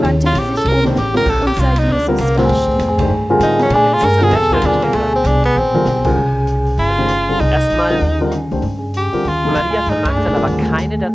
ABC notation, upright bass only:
X:1
M:4/4
L:1/8
Q:"Swing" 1/4=195
K:Cdor
V:1 name="Upright bass" clef=bass
E,,2 B,,,2 C,,2 A,,,2 | B,,,2 C,,2 D,,2 C,,2 | D,,2 F,,2 G,,2 A,,2 | B,,2 G,,2 F,,2 E,,2 |
D,,2 C,,2 B,,,2 =B,,,2 | C,,4 G,,,4 | C,,2 B,,,2 E,,3 _D,, | G,,3 z E,,2 D,,2 |
G,,2- (3G,, B,, G,, E,,4 |]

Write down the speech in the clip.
wandte sie sich um und sah Jesus dastehen. Okay, lass uns an der Stelle stehen bleiben. Erstmal, Maria von Magdala war keine der